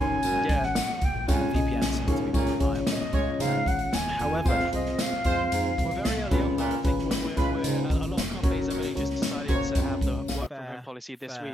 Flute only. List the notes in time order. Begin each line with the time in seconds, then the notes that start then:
Already playing: G#5
0.64 F#5
1.05 G5
1.31 G#5
2.89 D#5
3.41 F5
3.67 F#5
3.94 G#5
4.48 F5
4.74 D#5
5.01 F5